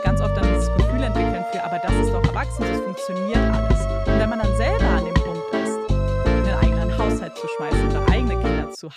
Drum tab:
HH |xxxxxxx-x-xxxxx-|xxxxxxx-x-xxxxx-|xxxxxxx-x-xxxxx-|
SD |----r-------r---|---rr-------r---|----r-------r---|
BD |----o-------o---|----o-------o---|----o-------o---|